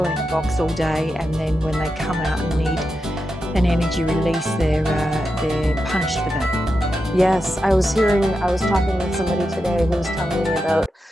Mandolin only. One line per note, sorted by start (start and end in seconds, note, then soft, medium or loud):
0.05 0.16 A5 medium
0.16 0.27 F#5 medium
0.28 0.66 F#5 medium
0.68 0.95 C#5 medium
0.95 1.44 D5 medium
1.73 1.85 E5 medium
1.85 2.10 F#5 medium
2.13 2.25 A5 medium
2.25 2.65 G5 loud
2.66 2.77 F#5 medium
2.78 3.82 D5 medium
3.82 4.35 E5 medium
4.34 4.85 G5 loud
4.86 5.25 F#5 medium
5.25 5.37 E5 medium
5.37 5.42 D5 medium
5.50 5.88 E5 medium
5.90 6.02 E5 medium
6.02 6.26 F#5 medium
6.30 6.35 A5 medium
6.42 6.81 E5 medium
6.82 6.93 F#5 medium
6.93 7.97 G5 loud
7.97 8.09 E5 medium
8.10 8.15 F#5 medium
8.24 8.61 G5 medium
8.62 8.67 E5 medium
8.76 9.12 F#5 medium
9.14 10.05 G5 loud
10.05 10.10 E5 medium
10.18 10.45 F#5 medium
10.45 10.57 A5 loud
10.57 10.86 G5 loud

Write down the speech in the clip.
put them in a box all day. And then when they come out and need an energy release, they're, uh, they're punished for that. Yes, I was hearing, I was talking with somebody today who was telling me about